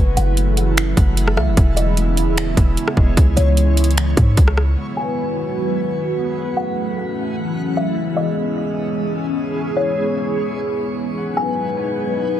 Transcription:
0.00 0.16 F#1 loud
0.00 1.56 C#3 medium
0.00 4.73 E3 medium
0.00 1.56 F#3 medium
0.00 1.56 A3 medium
0.00 2.48 B3 medium
0.00 3.14 E4 medium
0.00 4.73 E4 medium
0.00 1.56 A4 loud
0.00 1.82 B4 medium
0.00 0.37 F#5 medium
0.17 0.94 F#1 loud
0.17 1.33 F#5 medium
0.17 closed hi-hat medium
0.37 0.97 F#5 medium
0.37 closed hi-hat medium
0.57 closed hi-hat medium
0.77 1.37 A5 loud
0.77 finger snap loud
0.77 closed hi-hat medium
0.97 1.39 F#1 loud
0.97 2.58 F#5 medium
0.97 kick loud
0.97 closed hi-hat medium
1.17 closed hi-hat medium
1.28 cross-stick loud
1.37 1.49 C#2 medium
1.37 1.56 E5 medium
1.37 1.63 A5 medium
1.37 cross-stick loud
1.47 1.57 F#1 loud
1.57 2.29 E1 loud
1.57 3.16 C#3 medium
1.57 3.16 G#3 medium
1.57 4.74 G#3 medium
1.57 4.74 B3 medium
1.57 3.16 C#5 loud
1.57 2.17 G#5 loud
1.57 kick loud
1.57 closed hi-hat medium
1.77 4.39 E4 medium
1.77 2.73 D#5 medium
1.77 closed hi-hat medium
1.97 2.56 G#3 medium
1.97 closed hi-hat medium
2.17 2.77 G#5 medium
2.17 closed hi-hat medium
2.27 2.56 D#1 loud
2.37 3.57 C#5 loud
2.37 finger snap loud
2.37 closed hi-hat medium
2.57 2.76 E1 loud
2.57 3.22 G#3 medium
2.57 kick loud
2.57 closed hi-hat medium
2.77 4.27 G#5 loud
2.77 closed hi-hat medium
2.88 cross-stick loud
2.97 3.16 E1 loud
2.97 4.70 E5 medium
2.97 kick loud
3.17 3.36 C#2 loud
3.17 4.76 C#3 medium
3.17 4.76 B3 medium
3.17 4.76 E4 medium
3.17 4.76 C#5 medium
3.17 kick loud
3.17 closed hi-hat medium
3.37 4.14 C#2 loud
3.37 4.73 C#5 medium
3.37 closed hi-hat medium
3.57 4.16 C#5 medium
3.57 closed hi-hat medium
3.77 closed hi-hat medium
3.84 closed hi-hat medium
3.91 closed hi-hat soft
3.98 4.57 B5 loud
3.98 finger snap loud
3.98 closed hi-hat medium
4.17 4.36 G#2 loud
4.17 6.08 C#5 medium
4.17 kick loud
4.17 closed hi-hat medium
4.37 4.76 C#2 loud
4.37 kick medium
4.37 closed hi-hat medium
4.48 cross-stick loud
4.57 5.93 B5 medium
4.57 cross-stick loud
4.77 6.36 D#3 medium
4.77 7.94 F#3 medium
4.77 6.36 G#3 medium
4.77 6.36 B3 medium
4.77 7.94 F#4 medium
4.77 6.36 G#4 medium
4.77 7.94 F#5 medium
4.77 5.36 F#5 loud
4.97 5.57 B4 medium
4.97 5.93 G#5 medium
5.17 5.77 B3 medium
5.37 5.97 F#5 medium
5.57 6.17 B4 loud
5.77 8.88 B3 medium
5.97 6.77 F#5 medium
6.18 8.22 B4 medium
6.37 11.13 E3 medium
6.37 7.96 A3 medium
6.37 11.13 C#4 medium
6.37 7.96 E4 medium
6.37 7.96 A4 medium
6.57 7.73 F#5 medium
6.78 7.37 F#5 medium
7.18 7.77 A5 loud
7.37 8.98 F#5 medium
7.77 7.96 E5 medium
7.77 8.03 A5 medium
7.97 12.39 G#3 medium
7.97 12.39 B3 medium
7.97 11.14 C#4 medium
7.97 11.14 E4 medium
7.97 9.56 G#4 medium
7.97 12.39 G#4 medium
7.97 8.57 G#5 loud
8.17 10.79 E4 medium
8.17 9.13 D#5 medium
8.37 8.96 G#3 medium
8.57 9.17 G#5 medium
8.77 9.97 C#5 loud
8.97 9.62 G#3 medium
9.17 10.67 G#5 medium
9.37 11.10 E5 medium
9.57 11.16 B4 medium
9.77 11.13 C#5 medium
9.97 10.56 C#5 medium
10.38 10.97 B5 loud
10.57 12.39 C#5 medium
10.98 12.33 B5 medium
11.17 12.39 F#3 medium
11.17 12.39 B3 medium
11.17 12.39 D#4 medium
11.17 12.39 G#4 medium
11.17 12.39 F#5 medium
11.17 11.77 F#5 loud
11.37 11.97 B4 medium
11.37 12.33 G#5 medium
11.57 12.17 B3 medium
11.77 12.37 F#5 medium
11.97 12.39 B4 loud
12.17 12.39 B3 medium

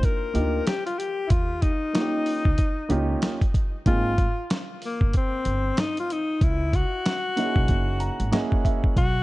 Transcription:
0.00 0.30 A#3 medium
0.00 0.30 D4 medium
0.00 0.30 D#4 medium
0.00 0.30 F4 medium
0.00 0.31 G4 medium
0.00 kick medium
0.00 closed hi-hat medium
0.05 0.69 A#4 loud
0.34 0.59 D2 medium
0.34 0.59 A#3 medium
0.34 0.59 D4 medium
0.34 0.59 D#4 medium
0.34 0.59 F4 medium
0.34 0.59 G4 medium
0.34 closed hi-hat medium
0.67 0.85 G4 loud
0.67 snare loud
0.67 closed hi-hat medium
0.86 1.00 F4 loud
0.86 closed hi-hat soft
0.98 1.29 G4 medium
0.98 closed hi-hat medium
1.27 1.69 D#2 loud
1.27 1.31 E4 medium
1.27 1.63 F4 medium
1.27 kick loud
1.27 closed hi-hat loud
1.62 3.54 D#4 medium
1.62 kick medium
1.62 closed hi-hat medium
1.93 2.41 A#3 medium
1.93 2.41 C#4 medium
1.93 2.42 D#4 medium
1.93 2.42 F4 medium
1.93 2.02 F#4 medium
1.93 snare medium
1.93 closed hi-hat medium
2.01 2.45 G4 medium
2.26 open hi-hat soft
2.45 2.55 C#2 medium
2.45 kick medium
2.58 kick medium
2.58 closed hi-hat medium
2.89 3.14 C#2 medium
2.89 3.37 A#3 medium
2.89 3.37 C#4 medium
2.89 3.37 D#4 medium
2.89 3.38 F4 medium
2.89 3.38 G4 medium
2.89 closed hi-hat medium
3.22 snare medium
3.22 closed hi-hat medium
3.41 kick medium
3.41 closed hi-hat medium
3.54 kick medium
3.54 closed hi-hat medium
3.86 4.25 G#1 medium
3.86 4.10 A#3 medium
3.86 4.10 C4 medium
3.86 4.11 D#4 medium
3.86 4.11 F4 medium
3.86 4.46 F4 loud
3.86 4.11 G#4 medium
3.86 kick loud
3.86 closed hi-hat medium
4.18 kick medium
4.18 closed hi-hat medium
4.50 snare loud
4.50 closed hi-hat medium
4.82 5.13 A#3 medium
4.82 open hi-hat medium
5.01 5.11 G1 medium
5.01 kick medium
5.13 5.82 C4 loud
5.13 kick medium
5.13 closed hi-hat medium
5.45 5.70 G1 medium
5.45 closed hi-hat medium
5.77 5.98 D#4 medium
5.77 snare loud
5.77 closed hi-hat medium
5.97 6.14 F4 loud
5.97 closed hi-hat soft
6.10 6.45 D#4 medium
6.10 closed hi-hat medium
6.41 6.80 C#2 loud
6.41 6.77 E4 loud
6.41 kick loud
6.41 closed hi-hat medium
6.73 8.66 F#4 loud
6.73 kick medium
6.73 closed hi-hat medium
7.06 snare loud
7.06 closed hi-hat medium
7.36 8.27 A#3 medium
7.36 8.28 C#4 medium
7.36 8.28 D#4 medium
7.36 8.28 E4 medium
7.36 7.45 F#4 medium
7.36 snare soft
7.36 closed hi-hat medium
7.45 8.32 G#4 medium
7.56 7.66 B1 medium
7.56 kick medium
7.68 8.08 F#1 medium
7.68 kick medium
7.68 closed hi-hat medium
8.00 8.30 A#5 medium
8.00 closed hi-hat medium
8.20 8.29 G#1 medium
8.20 closed hi-hat medium
8.32 8.96 A#3 medium
8.32 8.96 C#4 medium
8.32 8.97 E4 medium
8.32 8.97 G#4 medium
8.32 8.96 D#5 medium
8.32 8.62 F#5 medium
8.32 snare loud
8.32 closed hi-hat medium
8.52 kick medium
8.64 8.94 E5 medium
8.64 kick medium
8.64 closed hi-hat medium
8.84 kick medium
8.96 9.23 B1 medium
8.96 9.23 F#4 loud
8.96 kick loud
8.96 closed hi-hat medium

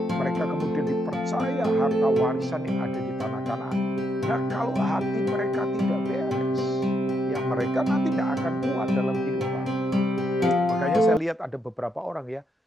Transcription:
0.00 0.59 A3 medium
0.00 0.35 C4 soft
0.00 0.86 A4 soft
0.09 1.12 F3 medium
0.35 1.39 C4 soft
0.60 1.63 A3 soft
0.87 1.90 A4 soft
1.13 2.71 F3 medium
1.40 2.41 C4 soft
1.64 2.22 A3 medium
1.91 2.22 A4 soft
2.16 3.19 C3 medium
2.42 3.45 C4 soft
2.68 3.70 G3 soft
2.94 3.96 G4 soft
3.20 4.21 C3 medium
3.46 4.50 C4 soft
3.71 4.74 G3 medium
3.98 5.00 G4 soft
4.23 5.26 C3 medium
4.50 5.53 C4 soft
4.75 5.78 G3 medium
5.01 6.04 G4 soft
5.27 6.30 C3 medium
5.53 6.57 C4 soft
5.79 6.81 G3 medium
6.05 7.08 G4 soft
6.31 7.34 C3 medium
6.58 7.60 C4 soft
6.82 7.85 G3 soft
7.09 8.10 G4 soft
7.35 8.36 C3 medium
7.60 8.62 C4 medium
7.86 8.87 G3 medium
8.12 9.13 G4 soft
8.37 9.40 C3 medium
8.63 9.66 C4 soft
8.88 9.91 G3 medium
9.14 10.16 G4 soft
9.41 10.49 C3 medium
9.66 11.17 C4 medium
9.92 10.49 G3 medium
10.18 10.49 G4 soft
10.40 11.17 F3 medium
10.40 11.17 C4 medium
10.40 11.17 F4 medium
10.40 11.17 A4 medium
10.45 11.17 F5 medium
10.69 11.17 F4 medium
10.95 11.17 A3 medium

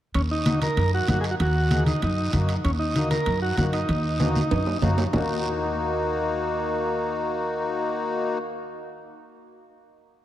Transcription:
0.14 0.65 D#2 medium
0.14 0.22 C#4 medium
0.14 high timbale medium
0.14 long guiro medium
0.31 0.60 D#4 medium
0.46 0.68 A#3 medium
0.46 0.68 D#4 medium
0.46 0.68 F#4 medium
0.46 high conga medium
0.46 high timbale medium
0.46 short guiro medium
0.62 0.91 A#4 loud
0.62 high conga medium
0.62 high timbale medium
0.62 short guiro medium
0.77 1.02 F#2 medium
0.77 high timbale medium
0.77 long guiro medium
0.94 1.08 F#4 medium
1.08 1.34 F#2 medium
1.08 1.30 A#3 medium
1.08 1.30 D#4 medium
1.08 1.31 F#4 medium
1.08 1.19 F#4 medium
1.08 high conga medium
1.08 high timbale medium
1.08 short guiro medium
1.21 1.25 G#4 medium
1.21 high timbale medium
1.21 short guiro medium
1.31 1.35 F#4 medium
1.40 1.90 D#2 loud
1.40 1.84 F#4 medium
1.40 high timbale medium
1.40 long guiro medium
1.71 1.93 A#3 medium
1.71 1.93 D#4 medium
1.71 1.93 G#4 medium
1.71 high conga medium
1.71 high timbale medium
1.71 short guiro medium
1.86 2.02 D#4 medium
1.86 high conga medium
1.86 high timbale medium
1.86 short guiro medium
2.02 2.27 F#2 medium
2.02 2.32 D#4 medium
2.02 high timbale medium
2.02 long guiro medium
2.33 2.58 F#2 medium
2.33 2.55 A#3 medium
2.33 2.55 D#4 medium
2.33 2.55 F#4 medium
2.33 high conga medium
2.33 high timbale medium
2.33 short guiro medium
2.49 high timbale medium
2.49 short guiro medium
2.64 3.14 D#2 loud
2.64 2.71 C#4 medium
2.64 high timbale medium
2.64 long guiro medium
2.79 3.09 D#4 medium
2.95 3.17 A#3 medium
2.95 3.17 D#4 medium
2.95 3.18 F#4 medium
2.95 high conga medium
2.95 high timbale medium
2.95 short guiro medium
3.11 3.40 A#4 loud
3.11 high conga medium
3.11 high timbale medium
3.11 short guiro medium
3.26 3.52 F#2 medium
3.26 high timbale medium
3.26 long guiro medium
3.42 3.57 F#4 medium
3.57 3.83 F#2 medium
3.57 3.79 A#3 medium
3.57 3.80 D#4 medium
3.57 3.65 F#4 medium
3.57 3.80 F#4 medium
3.57 high conga medium
3.57 high timbale medium
3.57 short guiro medium
3.73 4.78 D#4 medium
3.73 high timbale medium
3.73 short guiro medium
3.89 4.39 D#2 loud
3.89 high timbale medium
3.89 long guiro medium
4.19 4.41 A#3 medium
4.19 4.42 D#4 medium
4.19 4.42 F#4 medium
4.19 high conga medium
4.19 high timbale medium
4.19 short guiro medium
4.35 high conga medium
4.35 short guiro medium
4.51 4.76 F#2 medium
4.51 high timbale medium
4.51 long guiro medium
4.67 low timbale medium
4.82 5.07 F#2 medium
4.82 5.04 A#3 medium
4.82 5.04 D#4 medium
4.82 5.04 F#4 loud
4.82 high conga medium
4.82 low timbale medium
4.82 short guiro medium
4.98 low timbale medium
4.98 short guiro medium
5.13 9.09 D#2 medium
5.13 8.39 A#3 medium
5.13 8.38 D#4 medium
5.13 8.39 F#4 medium
5.13 low conga medium
5.13 low timbale medium
5.13 long guiro medium

